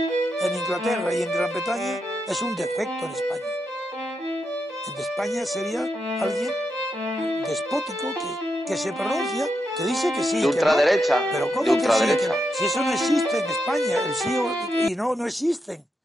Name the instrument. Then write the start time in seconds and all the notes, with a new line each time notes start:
violin
0.11 B4
0.34 D5
0.58 C5
0.81 A3
1.05 B4
1.29 D5
1.53 C5
1.77 G3
2.04 A4
2.31 C5
2.59 B4
2.85 C4
3.16 B4
3.44 D5
3.69 C5
3.95 C4
4.21 E4
4.46 D5
4.72 C5
4.97 D5
5.22 B4
5.49 D5
5.74 E4
5.97 A3
6.24 B4
6.48 D5
6.72 C5
6.95 A3
7.19 E4
7.43 D5
7.68 C5
7.91 A4
8.16 F4
8.41 E4
8.66 D4
8.93 C4
9.19 G4
9.45 B4
9.69 A4
9.92 C4
10.18 E4
10.43 B4
10.65 A4
10.89 B4
11.13 G4
11.38 B4
11.63 E4
11.85 C4
12.10 B4
12.32 D5
12.56 C5
12.77 C4
13.01 E4
13.25 D5
13.48 C5
13.71 B4
13.96 A4
14.20 G4
14.45 F4
14.70 E4